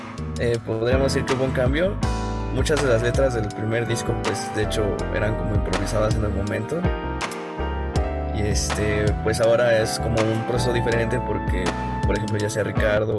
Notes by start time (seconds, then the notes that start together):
Already playing: B2 A3 C#4 E4
0.18 D#2, closed hi-hat
0.36 closed hi-hat
0.54 closed hi-hat
0.90 E2 B2 A3 C#4 D#4, kick
1.00 E4
1.28 D#2, clap, closed hi-hat
1.48 D#2
1.66 kick
1.85 G#1
2.01 A1 A2 D3 G3 B3 D4 G4 B4 F#5, kick, closed hi-hat, crash
2.40 A5
2.58 kick
2.77 E5, clap, closed hi-hat
3.14 B1 F#5, kick, closed hi-hat
3.50 closed hi-hat
3.87 A1 A2 G3 D4 B4
4.07 A1
4.24 G5, clap, closed hi-hat
4.61 E1 A2 G3 D4 D5 E5 F#5
4.98 F1 F3 A#3 D#4 G4 A#4 D#5, closed hi-hat
5.55 kick
5.73 clap, closed hi-hat
6.11 D2, kick, closed hi-hat
6.47 closed hi-hat
6.83 C2 F3 D#4 G4 A#4, kick
7.03 C2
7.21 clap, closed hi-hat
7.57 C#2 F3 D#4 G4 A#4
7.94 D2 C3 D3 G3 C4 E4 G4 D#5, kick, closed hi-hat
8.04 E5
8.51 kick
8.70 E5, clap, closed hi-hat
9.07 E2 F#5, kick, closed hi-hat
9.43 closed hi-hat
9.79 D2 D3 C4 G4 E5
10.00 D2
10.17 G5, clap, closed hi-hat
10.53 A#1 D3 C4 G4 B4 D5 A5
10.90 B1 B2 C#3 A3 A4 C#5 E5 A5, closed hi-hat
11.48 kick
11.66 clap, closed hi-hat
12.03 G#2, kick, closed hi-hat
12.16 closed hi-hat
12.28 closed hi-hat
12.40 closed hi-hat
12.75 F#2 B2 A3 C#5 D#5, kick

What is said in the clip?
Eh, podríamos decir que hubo un cambio. Muchas de las letras del primer disco, pues de hecho eran como improvisadas en el momento. Y este, pues ahora es como un proceso diferente porque por ejemplo, ya sea Ricardo